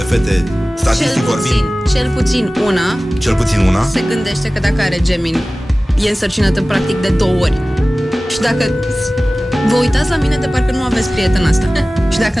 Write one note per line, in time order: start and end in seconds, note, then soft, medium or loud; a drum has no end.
0.00 0.28 B1 loud
0.00 0.51 F#4 medium
0.10 0.62 E3 medium
0.10 0.63 G#3 medium
0.10 0.63 C4 medium
0.10 0.63 F#4 medium
0.10 kick medium
0.10 ride medium
0.31 0.44 A1 medium
0.31 kick medium
0.31 ride soft
0.47 0.65 G#1 medium
0.47 1.22 E4 medium
0.47 ride medium
0.68 muted upright bass stroke soft
0.82 1.13 B1 medium
0.82 kick medium
0.82 ride medium
1.01 ride soft
1.15 1.42 E3 medium
1.15 1.42 G#3 medium
1.15 1.42 C4 medium
1.15 1.43 F#4 medium
1.15 snare loud
1.15 hi-hat pedal medium
1.15 ride medium
1.20 1.90 G#4 loud
1.51 1.83 G#1 medium
1.51 kick medium
1.51 ride medium
1.86 2.17 C#2 loud
1.86 2.57 F#4 medium
1.86 kick medium
1.86 ride medium
2.19 2.46 E3 medium
2.19 2.47 B3 medium
2.19 2.47 C#4 medium
2.19 2.47 G4 medium
2.19 kick medium
2.19 ride soft
2.55 snare loud
2.55 hi-hat pedal soft
2.55 ride medium
2.60 2.99 F#4 medium
2.89 3.16 E3 medium
2.89 3.17 A#3 medium
2.89 3.17 C#4 medium
2.89 3.17 F#4 medium
2.89 ride medium
3.11 3.24 B1 medium
3.11 ride soft
3.25 3.88 F#1 medium
3.25 ride medium
3.29 3.93 E4 medium
3.60 kick medium
3.60 ride medium
3.81 ride soft
3.93 4.20 E3 medium
3.93 4.21 A#3 medium
3.93 4.21 C#4 medium
3.93 4.22 F#4 medium
3.93 snare loud
3.93 hi-hat pedal medium
3.93 ride medium
3.99 4.49 F#4 medium
4.30 4.61 F#1 medium
4.30 ride medium
4.64 5.86 B1 loud
4.64 4.91 D3 medium
4.64 4.91 B3 medium
4.64 4.91 C#4 medium
4.64 4.92 A4 medium
4.64 kick medium
4.64 ride medium
4.99 kick medium
4.99 ride medium
5.34 snare medium
5.34 hi-hat pedal soft
5.34 ride medium
5.69 kick medium
5.69 ride medium
5.89 6.03 A1 medium
5.89 kick medium
5.89 ride soft
6.05 ride medium
6.26 muted upright bass stroke soft
6.38 7.03 G#1 medium
6.38 6.90 D3 medium
6.38 6.91 B3 medium
6.38 6.91 C#4 medium
6.38 6.48 G#4 medium
6.38 kick medium
6.38 ride medium
6.47 6.95 A4 medium
6.60 ride soft
6.74 snare loud
6.74 hi-hat pedal medium
6.74 ride medium
6.79 7.49 A4 medium
7.08 7.41 A1 medium
7.08 7.77 D3 soft
7.08 7.77 B3 soft
7.08 7.78 C#4 soft
7.08 8.09 E4 medium
7.08 kick medium
7.08 ride medium
7.44 7.75 B1 loud
7.44 kick loud
7.44 ride medium
7.48 7.84 F#4 medium
7.77 7.97 A1 medium
7.77 8.05 D3 medium
7.77 8.05 B3 medium
7.77 8.06 C#4 medium
7.77 8.06 A4 medium
7.77 kick medium
7.77 ride soft
7.82 8.53 A4 medium
7.98 ride soft
8.12 snare medium
8.12 hi-hat pedal soft
8.12 ride medium
8.47 8.74 D3 medium
8.47 8.75 B3 medium
8.47 8.75 C#4 medium
8.47 8.75 A4 medium
8.47 ride medium
8.51 9.55 B4 loud
8.68 9.50 A1 medium
8.68 ride soft
8.83 ride medium
9.17 kick medium
9.17 snare soft
9.17 ride medium
9.38 ride soft
9.52 10.04 D3 medium
9.52 10.05 B3 medium
9.52 10.05 C#4 medium
9.52 10.05 G#5 medium
9.52 snare loud
9.52 hi-hat pedal medium
9.52 ride medium
9.56 9.92 A4 medium
9.88 10.19 F#1 medium
9.88 10.94 F#4 loud
9.88 kick medium
9.88 ride medium
10.07 ride soft
10.21 11.44 B1 medium
10.21 10.49 D3 medium
10.21 10.49 B3 medium
10.21 10.49 C#4 medium
10.21 10.50 A4 medium
10.21 kick medium
10.21 ride medium
10.56 kick medium
10.56 ride soft
10.91 snare loud
10.91 hi-hat pedal soft
10.91 ride medium
10.96 11.67 F#4 medium
11.26 11.78 E3 medium
11.26 11.79 G#3 medium
11.26 11.79 C4 medium
11.26 11.79 F#4 medium
11.26 kick medium
11.26 ride medium
11.47 11.60 A1 medium
11.47 kick medium
11.47 ride soft
11.61 11.81 G#1 medium
11.61 ride medium
11.66 12.29 E4 medium
11.83 muted upright bass stroke soft
11.96 12.29 B1 medium
11.96 12.29 E3 medium
11.96 12.29 G#3 medium
11.96 12.29 C4 medium
11.96 12.29 F#4 medium
11.96 kick medium
11.96 ride medium
12.17 ride soft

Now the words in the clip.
fete, statistic Cel puțin, vorbind, cel puțin una cel puțin una, se gândește că dacă are gemini, e însărcinată practic de două ori. Și dacă vă uitați la mine de parcă nu aveți prieten asta. Și dacă